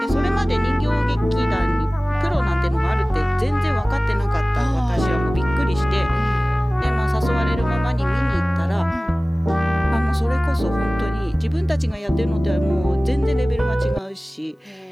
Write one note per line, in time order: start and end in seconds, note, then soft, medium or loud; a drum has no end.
0.00 0.12 A#4 medium
0.09 0.84 F1 medium
0.09 1.16 F3 medium
0.09 1.16 A3 medium
0.09 1.16 B3 medium
0.09 1.16 E4 medium
0.09 1.16 G4 medium
0.09 0.49 G4 medium
0.48 0.87 A4 medium
0.84 1.55 A1 medium
0.84 1.16 B4 medium
1.17 1.24 G#4 medium
1.21 1.77 F3 medium
1.21 1.77 A3 medium
1.21 1.77 B3 medium
1.21 1.77 E4 medium
1.21 1.78 A4 medium
1.21 1.92 A4 loud
1.59 2.30 G1 medium
1.92 1.99 E4 medium
1.97 2.36 D4 medium
2.34 3.05 C2 medium
2.34 2.74 F4 medium
2.73 3.11 A4 medium
3.10 3.81 F#1 loud
3.10 3.49 F#4 loud
3.48 3.86 G#4 medium
3.84 4.59 G#1 medium
3.84 4.24 A#4 medium
4.23 4.72 G#4 medium
4.59 5.30 A#1 medium
4.96 6.03 F#3 medium
4.96 6.03 A#3 medium
4.96 6.03 C#4 medium
4.96 6.04 E4 medium
4.96 5.37 F#4 medium
4.96 6.04 G#4 medium
5.34 6.05 C2 medium
5.34 5.75 A#4 medium
5.74 6.73 G#4 medium
6.09 6.80 B1 loud
6.71 7.25 F#4 medium
6.84 7.56 C#2 medium
7.21 7.77 F#3 medium
7.21 7.77 B3 medium
7.21 7.78 C#4 medium
7.21 7.78 D#4 medium
7.21 7.60 F4 medium
7.21 7.78 A#4 medium
7.59 8.30 B1 medium
7.59 7.95 D#4 medium
7.98 8.69 C#4 medium
8.34 8.91 F2 medium
8.73 9.19 E4 medium
8.94 muted fingered electric bass stroke soft
9.09 9.80 E2 loud
9.46 9.93 G3 medium
9.46 9.93 A#3 medium
9.46 9.93 D4 medium
9.46 9.93 E4 medium
9.46 10.26 G4 loud
9.46 9.94 A#4 medium
9.84 10.59 D2 medium
10.24 10.60 F4 medium
10.59 11.30 A1 medium
10.59 11.06 G3 medium
10.59 11.06 A#3 medium
10.59 11.06 C#4 medium
10.59 11.06 E4 medium
10.59 11.32 G4 medium
10.59 11.06 A4 medium
11.34 11.91 D#2 medium
11.94 muted fingered electric bass stroke soft
12.09 12.80 D2 loud
12.09 13.17 F3 medium
12.09 13.18 G3 soft
12.09 13.18 C4 medium
12.09 13.18 E4 medium
12.47 12.70 D4 medium
12.70 12.75 F4 medium
12.84 13.55 C2 medium
12.84 13.23 G4 medium
13.23 13.61 A4 medium
13.59 13.95 B1 medium
13.59 13.80 B4 loud
13.82 13.97 C5 medium